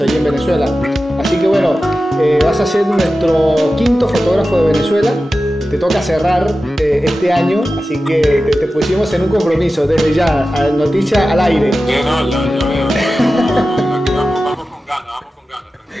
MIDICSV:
0, 0, Header, 1, 6, 480
1, 0, Start_track
1, 0, Key_signature, 4, "minor"
1, 0, Tempo, 582524
1, 1985, Time_signature, 5, 2, 24, 8
1, 11984, End_track
2, 0, Start_track
2, 0, Title_t, "Vibraphone"
2, 0, Program_c, 0, 11
2, 0, Note_on_c, 0, 66, 64
2, 180, Note_off_c, 0, 66, 0
2, 309, Note_on_c, 0, 64, 66
2, 661, Note_off_c, 0, 64, 0
2, 1026, Note_on_c, 0, 64, 76
2, 1202, Note_off_c, 0, 64, 0
2, 1266, Note_on_c, 0, 61, 52
2, 1443, Note_off_c, 0, 61, 0
2, 1503, Note_on_c, 0, 64, 63
2, 1857, Note_off_c, 0, 64, 0
2, 1985, Note_on_c, 0, 68, 75
2, 2162, Note_off_c, 0, 68, 0
2, 2226, Note_on_c, 0, 66, 68
2, 2579, Note_off_c, 0, 66, 0
2, 2707, Note_on_c, 0, 64, 63
2, 3059, Note_off_c, 0, 64, 0
2, 3424, Note_on_c, 0, 64, 72
2, 3601, Note_off_c, 0, 64, 0
2, 3667, Note_on_c, 0, 61, 57
2, 3842, Note_off_c, 0, 61, 0
2, 3908, Note_on_c, 0, 64, 74
2, 4260, Note_off_c, 0, 64, 0
2, 4386, Note_on_c, 0, 68, 84
2, 4562, Note_off_c, 0, 68, 0
2, 4623, Note_on_c, 0, 66, 61
2, 4976, Note_off_c, 0, 66, 0
2, 5104, Note_on_c, 0, 64, 61
2, 5457, Note_off_c, 0, 64, 0
2, 5824, Note_on_c, 0, 64, 64
2, 6001, Note_off_c, 0, 64, 0
2, 6061, Note_on_c, 0, 61, 64
2, 6239, Note_off_c, 0, 61, 0
2, 6305, Note_on_c, 0, 64, 66
2, 6658, Note_off_c, 0, 64, 0
2, 6788, Note_on_c, 0, 68, 83
2, 6963, Note_off_c, 0, 68, 0
2, 7026, Note_on_c, 0, 66, 60
2, 7379, Note_off_c, 0, 66, 0
2, 7505, Note_on_c, 0, 64, 68
2, 7858, Note_off_c, 0, 64, 0
2, 8226, Note_on_c, 0, 64, 73
2, 8402, Note_off_c, 0, 64, 0
2, 8463, Note_on_c, 0, 61, 60
2, 8641, Note_off_c, 0, 61, 0
2, 8701, Note_on_c, 0, 64, 68
2, 9056, Note_off_c, 0, 64, 0
2, 9185, Note_on_c, 0, 68, 84
2, 9362, Note_off_c, 0, 68, 0
2, 9425, Note_on_c, 0, 66, 62
2, 9779, Note_off_c, 0, 66, 0
2, 9904, Note_on_c, 0, 64, 63
2, 10259, Note_off_c, 0, 64, 0
2, 10627, Note_on_c, 0, 64, 73
2, 10804, Note_off_c, 0, 64, 0
2, 10867, Note_on_c, 0, 61, 57
2, 11044, Note_off_c, 0, 61, 0
2, 11109, Note_on_c, 0, 64, 72
2, 11462, Note_off_c, 0, 64, 0
2, 11588, Note_on_c, 0, 68, 85
2, 11765, Note_off_c, 0, 68, 0
2, 11829, Note_on_c, 0, 66, 67
2, 11984, Note_off_c, 0, 66, 0
2, 11984, End_track
3, 0, Start_track
3, 0, Title_t, "Tenor saxophone"
3, 0, Program_c, 1, 66
3, 66, Note_on_c, 1, 59, 80
3, 538, Note_on_c, 1, 61, 89
3, 551, Note_off_c, 1, 59, 0
3, 1016, Note_on_c, 1, 64, 80
3, 1028, Note_off_c, 1, 61, 0
3, 1491, Note_off_c, 1, 64, 0
3, 1496, Note_on_c, 1, 66, 85
3, 1947, Note_off_c, 1, 66, 0
3, 1972, Note_on_c, 1, 66, 81
3, 2456, Note_on_c, 1, 64, 90
3, 2469, Note_off_c, 1, 66, 0
3, 2938, Note_on_c, 1, 61, 84
3, 2951, Note_off_c, 1, 64, 0
3, 3178, Note_on_c, 1, 59, 75
3, 3191, Note_off_c, 1, 61, 0
3, 3414, Note_on_c, 1, 57, 79
3, 3427, Note_off_c, 1, 59, 0
3, 3665, Note_on_c, 1, 56, 68
3, 3677, Note_off_c, 1, 57, 0
3, 4144, Note_off_c, 1, 56, 0
3, 9182, Note_on_c, 1, 56, 74
3, 9631, Note_off_c, 1, 56, 0
3, 9670, Note_on_c, 1, 59, 78
3, 10150, Note_on_c, 1, 61, 88
3, 10162, Note_off_c, 1, 59, 0
3, 10634, Note_on_c, 1, 64, 90
3, 10646, Note_off_c, 1, 61, 0
3, 11115, Note_on_c, 1, 66, 95
3, 11127, Note_off_c, 1, 64, 0
3, 11592, Note_off_c, 1, 66, 0
3, 11597, Note_on_c, 1, 66, 96
3, 11984, Note_off_c, 1, 66, 0
3, 11984, End_track
4, 0, Start_track
4, 0, Title_t, "Grand piano"
4, 0, Program_c, 2, 0
4, 9184, Note_on_c, 2, 52, 52
4, 9185, Note_on_c, 2, 56, 51
4, 9190, Note_on_c, 2, 59, 62
4, 9965, Note_off_c, 2, 52, 0
4, 9965, Note_off_c, 2, 56, 0
4, 9968, Note_off_c, 2, 59, 0
4, 10144, Note_on_c, 2, 52, 62
4, 10147, Note_on_c, 2, 56, 51
4, 10148, Note_on_c, 2, 59, 70
4, 10340, Note_off_c, 2, 52, 0
4, 10342, Note_off_c, 2, 56, 0
4, 10342, Note_off_c, 2, 59, 0
4, 10386, Note_on_c, 2, 52, 61
4, 10386, Note_on_c, 2, 56, 61
4, 10393, Note_on_c, 2, 59, 75
4, 10874, Note_off_c, 2, 52, 0
4, 10874, Note_off_c, 2, 56, 0
4, 10877, Note_off_c, 2, 59, 0
4, 10988, Note_on_c, 2, 52, 61
4, 10989, Note_on_c, 2, 56, 58
4, 10993, Note_on_c, 2, 59, 67
4, 11475, Note_off_c, 2, 52, 0
4, 11476, Note_off_c, 2, 56, 0
4, 11478, Note_off_c, 2, 59, 0
4, 11593, Note_on_c, 2, 49, 57
4, 11598, Note_on_c, 2, 56, 54
4, 11599, Note_on_c, 2, 59, 63
4, 11984, Note_off_c, 2, 49, 0
4, 11984, Note_off_c, 2, 56, 0
4, 11984, Note_off_c, 2, 59, 0
4, 11984, End_track
5, 0, Start_track
5, 0, Title_t, "Fingered electric bass"
5, 0, Program_c, 3, 33
5, 63, Note_on_c, 3, 37, 84
5, 251, Note_off_c, 3, 37, 0
5, 305, Note_on_c, 3, 37, 65
5, 668, Note_on_c, 3, 49, 74
5, 681, Note_off_c, 3, 37, 0
5, 761, Note_off_c, 3, 49, 0
5, 905, Note_on_c, 3, 37, 78
5, 1092, Note_off_c, 3, 37, 0
5, 1262, Note_on_c, 3, 49, 63
5, 1357, Note_off_c, 3, 49, 0
5, 1504, Note_on_c, 3, 32, 66
5, 1598, Note_off_c, 3, 32, 0
5, 1741, Note_on_c, 3, 49, 79
5, 1983, Note_on_c, 3, 37, 84
5, 1995, Note_off_c, 3, 49, 0
5, 2170, Note_off_c, 3, 37, 0
5, 2464, Note_on_c, 3, 37, 86
5, 2651, Note_off_c, 3, 37, 0
5, 2703, Note_on_c, 3, 37, 75
5, 2891, Note_off_c, 3, 37, 0
5, 3063, Note_on_c, 3, 37, 79
5, 3157, Note_off_c, 3, 37, 0
5, 3302, Note_on_c, 3, 32, 67
5, 3956, Note_off_c, 3, 32, 0
5, 4140, Note_on_c, 3, 49, 80
5, 4328, Note_off_c, 3, 49, 0
5, 4383, Note_on_c, 3, 37, 72
5, 4757, Note_off_c, 3, 37, 0
5, 4862, Note_on_c, 3, 37, 84
5, 5049, Note_off_c, 3, 37, 0
5, 5103, Note_on_c, 3, 37, 61
5, 5462, Note_on_c, 3, 49, 74
5, 5474, Note_off_c, 3, 37, 0
5, 5556, Note_off_c, 3, 49, 0
5, 5703, Note_on_c, 3, 37, 80
5, 5890, Note_off_c, 3, 37, 0
5, 6065, Note_on_c, 3, 49, 65
5, 6158, Note_off_c, 3, 49, 0
5, 6307, Note_on_c, 3, 32, 69
5, 6399, Note_off_c, 3, 32, 0
5, 6548, Note_on_c, 3, 49, 80
5, 6785, Note_on_c, 3, 37, 81
5, 6797, Note_off_c, 3, 49, 0
5, 6971, Note_off_c, 3, 37, 0
5, 7266, Note_on_c, 3, 37, 87
5, 7452, Note_off_c, 3, 37, 0
5, 7504, Note_on_c, 3, 37, 67
5, 7691, Note_off_c, 3, 37, 0
5, 7867, Note_on_c, 3, 37, 72
5, 7959, Note_off_c, 3, 37, 0
5, 8106, Note_on_c, 3, 32, 70
5, 8760, Note_off_c, 3, 32, 0
5, 8943, Note_on_c, 3, 49, 77
5, 9131, Note_off_c, 3, 49, 0
5, 9185, Note_on_c, 3, 37, 74
5, 9559, Note_off_c, 3, 37, 0
5, 9665, Note_on_c, 3, 37, 84
5, 9852, Note_off_c, 3, 37, 0
5, 9904, Note_on_c, 3, 37, 64
5, 10261, Note_on_c, 3, 49, 71
5, 10273, Note_off_c, 3, 37, 0
5, 10357, Note_off_c, 3, 49, 0
5, 10502, Note_on_c, 3, 37, 84
5, 10691, Note_off_c, 3, 37, 0
5, 10865, Note_on_c, 3, 49, 73
5, 10959, Note_off_c, 3, 49, 0
5, 11108, Note_on_c, 3, 32, 68
5, 11201, Note_off_c, 3, 32, 0
5, 11348, Note_on_c, 3, 49, 80
5, 11591, Note_on_c, 3, 37, 91
5, 11604, Note_off_c, 3, 49, 0
5, 11777, Note_off_c, 3, 37, 0
5, 11984, End_track
6, 0, Start_track
6, 0, Title_t, "Drums"
6, 65, Note_on_c, 9, 38, 92
6, 65, Note_on_c, 9, 42, 67
6, 147, Note_off_c, 9, 38, 0
6, 147, Note_off_c, 9, 42, 0
6, 308, Note_on_c, 9, 42, 54
6, 390, Note_off_c, 9, 42, 0
6, 547, Note_on_c, 9, 42, 66
6, 630, Note_off_c, 9, 42, 0
6, 788, Note_on_c, 9, 36, 63
6, 792, Note_on_c, 9, 42, 47
6, 870, Note_off_c, 9, 36, 0
6, 875, Note_off_c, 9, 42, 0
6, 1030, Note_on_c, 9, 38, 95
6, 1030, Note_on_c, 9, 42, 68
6, 1112, Note_off_c, 9, 38, 0
6, 1112, Note_off_c, 9, 42, 0
6, 1267, Note_on_c, 9, 42, 51
6, 1350, Note_off_c, 9, 42, 0
6, 1507, Note_on_c, 9, 42, 69
6, 1589, Note_off_c, 9, 42, 0
6, 1744, Note_on_c, 9, 42, 45
6, 1826, Note_off_c, 9, 42, 0
6, 1982, Note_on_c, 9, 42, 63
6, 1985, Note_on_c, 9, 36, 96
6, 2065, Note_off_c, 9, 42, 0
6, 2067, Note_off_c, 9, 36, 0
6, 2223, Note_on_c, 9, 42, 47
6, 2306, Note_off_c, 9, 42, 0
6, 2462, Note_on_c, 9, 38, 79
6, 2462, Note_on_c, 9, 42, 70
6, 2545, Note_off_c, 9, 38, 0
6, 2545, Note_off_c, 9, 42, 0
6, 2701, Note_on_c, 9, 42, 51
6, 2783, Note_off_c, 9, 42, 0
6, 2942, Note_on_c, 9, 38, 26
6, 2942, Note_on_c, 9, 42, 74
6, 3024, Note_off_c, 9, 38, 0
6, 3024, Note_off_c, 9, 42, 0
6, 3178, Note_on_c, 9, 42, 52
6, 3182, Note_on_c, 9, 36, 69
6, 3261, Note_off_c, 9, 42, 0
6, 3264, Note_off_c, 9, 36, 0
6, 3420, Note_on_c, 9, 38, 86
6, 3420, Note_on_c, 9, 42, 70
6, 3502, Note_off_c, 9, 38, 0
6, 3502, Note_off_c, 9, 42, 0
6, 3661, Note_on_c, 9, 42, 56
6, 3743, Note_off_c, 9, 42, 0
6, 3906, Note_on_c, 9, 38, 30
6, 3906, Note_on_c, 9, 42, 74
6, 3988, Note_off_c, 9, 38, 0
6, 3988, Note_off_c, 9, 42, 0
6, 4145, Note_on_c, 9, 38, 27
6, 4145, Note_on_c, 9, 42, 49
6, 4228, Note_off_c, 9, 38, 0
6, 4228, Note_off_c, 9, 42, 0
6, 4381, Note_on_c, 9, 42, 69
6, 4383, Note_on_c, 9, 36, 97
6, 4464, Note_off_c, 9, 42, 0
6, 4466, Note_off_c, 9, 36, 0
6, 4622, Note_on_c, 9, 42, 55
6, 4705, Note_off_c, 9, 42, 0
6, 4863, Note_on_c, 9, 38, 90
6, 4863, Note_on_c, 9, 42, 64
6, 4945, Note_off_c, 9, 38, 0
6, 4945, Note_off_c, 9, 42, 0
6, 5101, Note_on_c, 9, 42, 53
6, 5183, Note_off_c, 9, 42, 0
6, 5342, Note_on_c, 9, 42, 65
6, 5424, Note_off_c, 9, 42, 0
6, 5584, Note_on_c, 9, 42, 53
6, 5585, Note_on_c, 9, 36, 64
6, 5666, Note_off_c, 9, 42, 0
6, 5668, Note_off_c, 9, 36, 0
6, 5825, Note_on_c, 9, 38, 92
6, 5825, Note_on_c, 9, 42, 62
6, 5908, Note_off_c, 9, 38, 0
6, 5908, Note_off_c, 9, 42, 0
6, 6067, Note_on_c, 9, 42, 53
6, 6149, Note_off_c, 9, 42, 0
6, 6307, Note_on_c, 9, 42, 68
6, 6389, Note_off_c, 9, 42, 0
6, 6546, Note_on_c, 9, 42, 49
6, 6629, Note_off_c, 9, 42, 0
6, 6786, Note_on_c, 9, 36, 93
6, 6786, Note_on_c, 9, 42, 71
6, 6868, Note_off_c, 9, 36, 0
6, 6868, Note_off_c, 9, 42, 0
6, 7024, Note_on_c, 9, 42, 52
6, 7025, Note_on_c, 9, 36, 61
6, 7106, Note_off_c, 9, 42, 0
6, 7107, Note_off_c, 9, 36, 0
6, 7265, Note_on_c, 9, 38, 90
6, 7265, Note_on_c, 9, 42, 67
6, 7348, Note_off_c, 9, 38, 0
6, 7348, Note_off_c, 9, 42, 0
6, 7507, Note_on_c, 9, 42, 58
6, 7589, Note_off_c, 9, 42, 0
6, 7747, Note_on_c, 9, 42, 80
6, 7829, Note_off_c, 9, 42, 0
6, 7986, Note_on_c, 9, 42, 53
6, 8069, Note_off_c, 9, 42, 0
6, 8223, Note_on_c, 9, 38, 87
6, 8223, Note_on_c, 9, 42, 69
6, 8306, Note_off_c, 9, 38, 0
6, 8306, Note_off_c, 9, 42, 0
6, 8465, Note_on_c, 9, 36, 69
6, 8465, Note_on_c, 9, 42, 56
6, 8547, Note_off_c, 9, 36, 0
6, 8548, Note_off_c, 9, 42, 0
6, 8703, Note_on_c, 9, 42, 78
6, 8785, Note_off_c, 9, 42, 0
6, 8947, Note_on_c, 9, 42, 47
6, 9029, Note_off_c, 9, 42, 0
6, 9182, Note_on_c, 9, 42, 76
6, 9185, Note_on_c, 9, 36, 98
6, 9264, Note_off_c, 9, 42, 0
6, 9267, Note_off_c, 9, 36, 0
6, 9424, Note_on_c, 9, 42, 53
6, 9506, Note_off_c, 9, 42, 0
6, 9660, Note_on_c, 9, 38, 91
6, 9660, Note_on_c, 9, 42, 65
6, 9742, Note_off_c, 9, 38, 0
6, 9742, Note_off_c, 9, 42, 0
6, 9906, Note_on_c, 9, 42, 49
6, 9988, Note_off_c, 9, 42, 0
6, 10147, Note_on_c, 9, 42, 66
6, 10229, Note_off_c, 9, 42, 0
6, 10388, Note_on_c, 9, 36, 62
6, 10390, Note_on_c, 9, 42, 45
6, 10470, Note_off_c, 9, 36, 0
6, 10472, Note_off_c, 9, 42, 0
6, 10629, Note_on_c, 9, 38, 96
6, 10629, Note_on_c, 9, 42, 67
6, 10711, Note_off_c, 9, 38, 0
6, 10711, Note_off_c, 9, 42, 0
6, 10868, Note_on_c, 9, 42, 54
6, 10951, Note_off_c, 9, 42, 0
6, 11109, Note_on_c, 9, 42, 65
6, 11191, Note_off_c, 9, 42, 0
6, 11353, Note_on_c, 9, 42, 55
6, 11435, Note_off_c, 9, 42, 0
6, 11591, Note_on_c, 9, 36, 97
6, 11592, Note_on_c, 9, 42, 71
6, 11673, Note_off_c, 9, 36, 0
6, 11674, Note_off_c, 9, 42, 0
6, 11829, Note_on_c, 9, 42, 58
6, 11911, Note_off_c, 9, 42, 0
6, 11984, End_track
0, 0, End_of_file